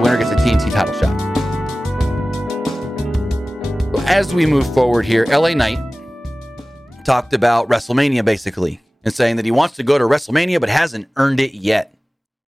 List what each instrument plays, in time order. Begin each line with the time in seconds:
Already playing: tine electric piano A3 B3 D4 F#4, tonewheel organ B3 D4 F#4 B4
0.04 flugelhorn E5, snare, closed hi-hat, muted conga, high conga
0.21 snare, closed hi-hat, low conga
0.37 fingered electric bass D2, tine electric piano A3 B3 D4 E4, kick, closed hi-hat, muted conga
0.53 kick, closed hi-hat, high conga
0.70 flugelhorn D5, closed hi-hat, muted conga
0.87 muted fingered electric bass stroke, closed hi-hat
1.03 fingered electric bass G2, flugelhorn A4, kick, closed hi-hat, muted conga, high conga
1.19 closed hi-hat
1.35 fingered electric bass G1, snare, closed hi-hat, high conga
1.52 closed hi-hat, high conga
1.66 closed hi-hat, muted conga, low conga
1.85 fingered electric bass F#1, flugelhorn B4, closed hi-hat
1.98 fingered electric bass G1, tine electric piano G#3 B3 D4 F4, tonewheel organ G#3 F4, kick, closed hi-hat, low conga
2.18 high conga
2.33 closed hi-hat, muted conga
2.47 tine electric piano G#3 B3 D4 G#4, closed hi-hat
2.65 snare, closed hi-hat, muted conga, high conga
2.81 closed hi-hat, low conga
2.96 fingered electric bass D2, tine electric piano G#3 B3 D4 G4, closed hi-hat
3.05 tine electric piano G#4
3.14 fingered electric bass G2, kick, closed hi-hat, high conga
3.31 kick, closed hi-hat
3.47 muted fingered electric bass stroke, closed hi-hat
3.61 fingered electric bass G1, tine electric piano G#3 B3 D4 G4, closed hi-hat
3.65 muted conga, high conga
3.80 kick, closed hi-hat
3.96 fingered electric bass G1, tine electric piano F4 B4, clean electric guitar F4 G#4, snare, closed hi-hat, muted conga, high conga
4.13 clean electric guitar G#4 B4, high conga
4.29 tine electric piano D4 G#4, clean electric guitar B4 D5, closed hi-hat, low conga
4.45 fingered electric bass B1, tine electric piano D4 G4, clean electric guitar G#4 B4, closed hi-hat
4.59 fingered electric bass C2, tine electric piano G3 B3 D4 E4, kick, closed hi-hat, muted conga, low conga
4.79 high conga
4.94 closed hi-hat, muted conga
5.10 tine electric piano G3 B3 D4 E4, closed hi-hat
5.26 flugelhorn E5, snare, closed hi-hat, muted conga, high conga
5.43 closed hi-hat, low conga
5.58 fingered electric bass G2, tine electric piano G3 B3 D4 E4, kick, closed hi-hat, muted conga
5.75 fingered electric bass C3, kick, closed hi-hat, high conga
5.92 flugelhorn D5, closed hi-hat
6.08 muted fingered electric bass stroke
6.25 fingered electric bass C2, kick, closed hi-hat, muted conga, high conga
6.41 closed hi-hat
6.57 fingered electric bass C2, snare, closed hi-hat, high conga
6.74 closed hi-hat, high conga
6.88 fingered electric bass F1, tine electric piano G3 A3 C4 E4, muted conga, low conga
6.92 flugelhorn G5, closed hi-hat
7.08 closed hi-hat
7.23 kick, closed hi-hat, low conga
7.39 closed hi-hat, high conga
7.57 closed hi-hat
7.71 tine electric piano G3 A3 C4 E4, closed hi-hat
7.87 snare, closed hi-hat, high conga
8.04 low conga
8.19 fingered electric bass C2, tine electric piano G3 A3 C4 F4, clean electric guitar B4 D5, closed hi-hat
8.28 tine electric piano G4
8.37 fingered electric bass F2, kick, closed hi-hat, high conga
8.53 fingered electric bass A2, clean electric guitar A4 C5, kick, closed hi-hat, muted conga
8.70 clean electric guitar F4 A4, closed hi-hat
8.85 tine electric piano G3 A3 C4 E5, muted fingered electric bass stroke, closed hi-hat, high conga
9.02 fingered electric bass A1, kick, closed hi-hat
9.18 fingered electric bass A1, snare, muted conga, high conga
9.35 high conga
9.49 fingered electric bass G1, mid tom, low conga
9.68 floor tom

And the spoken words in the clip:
winner gets a TNT title shot. So as we move forward here, LA Knight talked about WrestleMania basically and saying that he wants to go to WrestleMania but hasn't earned it yet.